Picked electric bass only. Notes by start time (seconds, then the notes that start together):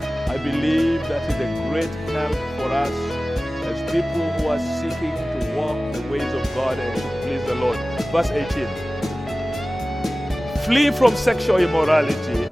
0.02 C#2
0.28 E1
0.53 E1
0.80 E1
1.07 E1
1.30 A1
1.58 E2
1.84 F#1
2.09 D#2
2.34 E1
2.61 B1
2.87 E1
3.12 E1
3.37 C#2
3.64 C#2
3.89 C#2
4.15 F#2
4.40 E1
4.65 E1
4.91 E1
5.17 B1
5.42 A1
5.69 C#2
5.95 B1
6.20 E1
6.45 F#1
6.71 F#1
6.97 F#1
7.22 F#1
7.49 F#1
7.74 C#2
8.01 A1
8.51 F#1
8.78 F#1
9.04 F#1
9.30 F#1
9.56 F#1
9.81 C#2
10.06 C#2
10.56 D2
10.84 D2
11.09 D2
11.34 D2
11.60 D2
11.85 A2
12.11 F#2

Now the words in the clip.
I believe that is a great help for us as people who are seeking to walk the ways of God and to please the Lord. Verse 18 Flee from sexual immorality.